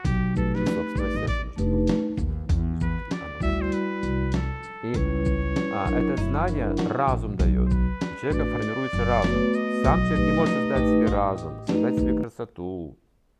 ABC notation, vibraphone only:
X:1
M:4/4
L:1/8
Q:"Swing 16ths" 1/4=98
K:Bphr
V:1 name="Vibraphone"
z [A,^DGB]3 z [A,=D^DGB] z2 | z3 [G,EFd]3 z2 | [G,^CEB]3 [F,DE^A] z [F,DEA] z2 | z3 [A,DFB] z2 [A,B,FB^c]2 |
z [A,^DGB]2 [A,DGB] z2 [A,DGB]2 |]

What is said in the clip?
Из собственного сердца нужно получить это знание, изнутри. Оно там есть. И а, это знание разум дает. У человека формируется разум. Сам человек не может создать себе разум, создать себе красоту